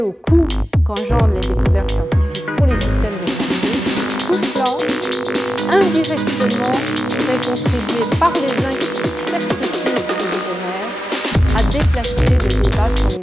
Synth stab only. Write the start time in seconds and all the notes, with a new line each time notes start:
2.12 G#3 D#4 C#5
2.48 G#3 D#4 B4
2.71 G#3 D#4 D#5
3.96 G#3 D#4 B4
4.32 G#3 D#4 B4
4.55 G#3 D#4 B4
5.58 G#3 D#4 B4
5.81 G#3 D#4 C#5
6.17 G#3 D#4 B4
6.40 G#3 D#4 D#5
7.66 G#3 D#4 B4
8.01 G#3 D#4 B4
8.25 G#3 D#4 B4
9.27 G#3 D#4 B4
9.50 G#3 D#4 C#5
9.86 G#3 D#4 B4
10.09 G#3 D#4 D#5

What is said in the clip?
au coût qu'engendrent les découvertes scientifiques pour les systèmes de santé, tout cela, indirectement, pourrait contribuer par les incertitudes qu'elles génèrent à déplacer le débat sur les